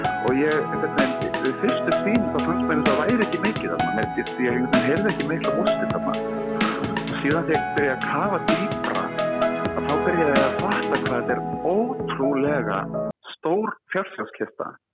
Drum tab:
HH |x---x---x-x-x-x-|x---x---x-x-x-x-|x---x---x-x-x-x-|x---x---x-x-x-x-|
SD |--------o--r----|--------o--r-r--|--------o--r----|--------o--r----|
BD |o-o-------o-----|--o-------o---o-|o-o-------o-----|--o-------o---o-|

HH |x---x---x-x-x-x-|x---x---x-x-x-x-|----------------|
SD |--------o--r----|--------o--r-r--|----------------|
BD |o-o-------o-----|--o-------o---o-|----------------|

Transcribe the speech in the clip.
og ég, veginn, við fyrstu sín þá fannst mér þess að væri ekki mikið þarna. Ég, ég, ég heyrði ekki miklu músík þarna. Mm. Og síðan þegar ég byrjaði að kafa dýbra að þá byrjaði ég að fatta hvað þetta er ótrúlega stór fjársjóskista